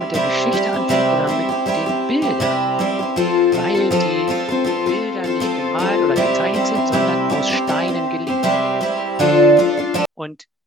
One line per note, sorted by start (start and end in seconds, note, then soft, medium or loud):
0.00 0.14 G3 medium
0.00 0.14 C4 medium
0.00 0.14 E4 medium
0.00 0.15 G4 medium
0.14 0.52 C3 medium
0.14 0.51 G3 medium
0.14 0.52 C4 medium
0.14 0.52 E4 medium
0.14 0.53 G4 medium
0.53 0.73 G3 medium
0.53 0.73 C4 medium
0.53 0.73 E4 medium
0.53 0.72 G4 medium
0.73 0.89 C4 soft
0.73 0.89 E4 medium
0.73 0.90 G4 soft
0.89 1.27 C3 medium
0.89 1.26 G3 medium
0.89 1.27 C4 medium
0.89 1.28 E4 loud
0.89 1.28 G4 loud
1.27 1.48 G3 medium
1.27 1.49 C4 medium
1.27 1.49 E4 medium
1.27 1.48 G4 medium
1.49 1.65 C4 medium
1.49 1.66 E4 medium
1.49 1.65 G4 medium
1.66 1.86 G3 medium
1.66 1.86 C4 medium
1.66 1.87 E4 medium
1.66 1.85 G4 medium
1.86 2.24 C4 soft
1.86 2.23 E4 medium
1.86 2.21 G4 medium
2.22 2.40 C4 soft
2.22 2.41 E4 medium
2.22 2.40 G4 medium
2.40 2.78 C3 medium
2.40 2.78 G3 medium
2.40 2.78 C4 loud
2.40 2.79 E4 loud
2.40 2.79 G4 loud
2.79 2.99 G3 medium
2.79 3.00 C4 medium
2.79 2.99 E4 medium
2.79 2.98 G4 medium
2.99 3.16 C4 soft
2.99 3.17 E4 soft
2.99 3.16 G4 soft
3.16 3.51 F3 medium
3.16 3.52 C4 medium
3.16 3.53 F4 medium
3.16 3.54 A4 medium
3.52 3.74 F3 medium
3.52 3.74 C4 medium
3.52 3.74 F4 medium
3.52 3.73 A4 medium
3.75 3.90 C4 medium
3.75 3.91 F4 soft
3.75 3.91 A4 medium
3.91 4.26 F3 medium
3.91 4.27 C4 loud
3.91 4.29 F4 loud
3.91 4.30 A4 medium
4.28 4.49 F3 medium
4.28 4.50 C4 medium
4.28 4.49 F4 medium
4.28 4.47 A4 medium
4.49 4.64 C4 medium
4.49 4.65 F4 medium
4.49 4.66 A4 medium
4.64 4.86 F3 medium
4.64 4.87 C4 medium
4.64 4.86 F4 medium
4.64 4.85 A4 medium
4.86 5.26 C4 medium
4.86 5.24 F4 medium
4.86 5.23 A4 medium
5.24 5.40 C4 medium
5.24 5.41 F4 medium
5.24 5.41 A4 medium
5.40 5.77 F3 medium
5.40 5.78 C4 medium
5.40 5.79 F4 medium
5.40 5.80 A4 loud
5.79 6.16 F3 medium
5.79 6.16 C4 medium
5.79 6.17 F4 medium
5.79 6.17 A4 medium
6.16 6.54 C3 medium
6.16 6.52 G3 medium
6.16 6.53 C4 medium
6.16 6.55 E4 loud
6.16 6.55 G4 loud
6.54 6.75 G3 medium
6.54 6.76 C4 medium
6.54 6.75 E4 medium
6.54 6.74 G4 medium
6.75 6.92 C4 soft
6.75 6.92 E4 medium
6.75 6.92 G4 medium
6.92 7.30 C3 medium
6.92 7.28 G3 medium
6.92 7.29 C4 medium
6.92 7.30 E4 medium
6.92 7.31 G4 medium
7.30 7.51 G3 medium
7.30 7.51 C4 medium
7.30 7.50 E4 medium
7.30 7.48 G4 medium
7.50 7.67 C4 soft
7.50 7.68 E4 medium
7.50 7.67 G4 medium
7.67 7.89 G3 medium
7.67 7.89 C4 medium
7.67 7.88 E4 medium
7.67 7.87 G4 medium
7.88 8.27 C4 soft
7.88 8.27 E4 medium
7.88 8.26 G4 medium
8.27 8.42 C4 medium
8.27 8.43 E4 medium
8.27 8.43 G4 medium
8.43 8.81 C3 medium
8.43 8.79 G3 medium
8.43 8.80 C4 medium
8.43 8.81 E4 medium
8.43 8.82 G4 medium
8.81 9.19 G3 medium
8.81 9.19 C4 medium
8.81 9.20 E4 medium
8.81 9.20 G4 medium
9.19 9.57 D3 medium
9.19 9.56 F3 loud
9.19 9.57 D4 medium
9.19 9.58 F4 medium
9.19 9.58 A4 loud
9.57 9.77 F3 medium
9.57 9.78 D4 medium
9.57 9.78 F4 medium
9.57 9.76 A4 medium
9.77 9.94 D4 soft
9.77 9.94 F4 medium
9.77 9.94 A4 medium
9.94 10.05 D3 medium
9.94 10.05 F3 medium
9.94 10.05 D4 medium
9.94 10.05 F4 loud
9.94 10.05 A4 loud